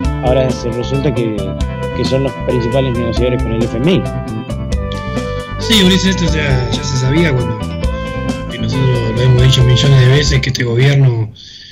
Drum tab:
CC |-------|-------|-------|-------|
HH |xxxxxxx|xxxxxxx|xxxxxxx|xxxxxxx|
SD |--oo---|--oo---|--o----|-oo--o-|
BD |oo-----|o------|oo-----|o------|

CC |-------|-------|----x--|
HH |xxxxxxx|xxxxxxx|xxxx---|
SD |--oo--o|--o----|--o----|
BD |oo-----|o------|oo--o--|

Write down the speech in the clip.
ahora se resulta que, son los principales negociadores con el FMI. Sí, Ulises, esto ya, se sabía cuando y nosotros lo hemos dicho millones de veces que este gobierno